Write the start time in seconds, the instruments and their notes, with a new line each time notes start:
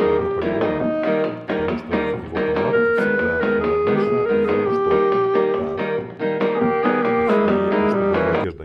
0.00 nylon-string guitar D#3 G3 A#3 D#4, alto saxophone G#4
0.10 davul high
0.19 double bass A#1, alto saxophone G4, davul low
0.31 davul high
0.41 nylon-string guitar D#3 G3 A#3 D#4, alto saxophone E4, davul high
0.61 nylon-string guitar D#3 G3 A#3 D#4, alto saxophone D#4, davul high
0.79 double bass D#2, alto saxophone D#4, davul low
1.03 nylon-string guitar D#3 G3 A#3 D#4, davul high
1.24 double bass A#1, davul high
1.48 nylon-string guitar D#3 G3 A#3 D#4, davul high
1.68 double bass D#2, davul high
1.91 nylon-string guitar D#3 G3 A#3 D#4, davul high
2.04 davul high
2.13 double bass A#1, davul low
2.26 davul high
2.35 nylon-string guitar D#3 G3 A#3 D#4, davul high
2.54 nylon-string guitar D#3 G3 A#3 D#4, davul high
2.73 double bass D#2, alto saxophone A#4, davul low
2.97 nylon-string guitar D#3 G#3 B3 D#4, alto saxophone B4, davul high
3.18 double bass D#2, davul high
3.40 nylon-string guitar D#3 G#3 B3 D#4, alto saxophone A#4, davul high
3.60 double bass D#2, alto saxophone G#4
3.64 davul high
3.87 nylon-string guitar D#3 G#3 B3 D#4, davul high
3.95 alto saxophone G4, davul high
4.03 alto saxophone G#4, davul low
4.07 double bass D#2
4.18 davul high
4.26 nylon-string guitar D#3 G#3, alto saxophone A#4
4.30 nylon-string guitar B3 D#4
4.45 nylon-string guitar D#3 G#3 B3 D#4, alto saxophone G#4, davul high
4.66 double bass D#2, alto saxophone G4, davul low
4.90 nylon-string guitar D#3 G3 A#3 D#4, davul high
5.12 double bass A#1, davul high
5.24 davul high
5.33 nylon-string guitar D#3 G3 A#3 D#4, davul high
5.45 davul high
5.54 double bass D#2, davul high, davul low
5.67 davul high
5.77 nylon-string guitar D#3 G3 A#3 D#4, davul high
5.98 double bass A#1, davul low
6.10 davul high
6.19 nylon-string guitar D#3 G3 A#3 D#4
6.32 davul high
6.40 nylon-string guitar D#3 G3 A#3 D#4, davul high
6.51 trumpet G#4, davul high
6.56 alto saxophone A#3 B3, trumpet G4
6.61 double bass D#2, davul low
6.83 nylon-string guitar D#3 G3 A#3 D#4, alto saxophone B3, trumpet G#4, davul high
7.02 double bass A#1, alto saxophone A#3, trumpet G4, davul high
7.28 nylon-string guitar D#3 G3 A#3 D#4, alto saxophone G#3, trumpet E4, davul high
7.46 double bass D#2, alto saxophone G3, trumpet D#4, davul high
7.71 nylon-string guitar D#3 G3 A#3 D#4, alto saxophone G#3, trumpet E4, davul high
7.91 double bass A#1, alto saxophone G3, trumpet D#4, davul low
8.04 davul high
8.13 nylon-string guitar D#3 G3 A#3 D#4, alto saxophone E3, trumpet C#4, davul high
8.32 nylon-string guitar D#3 G3 A#3 D#4, alto saxophone D#3, trumpet B3, davul high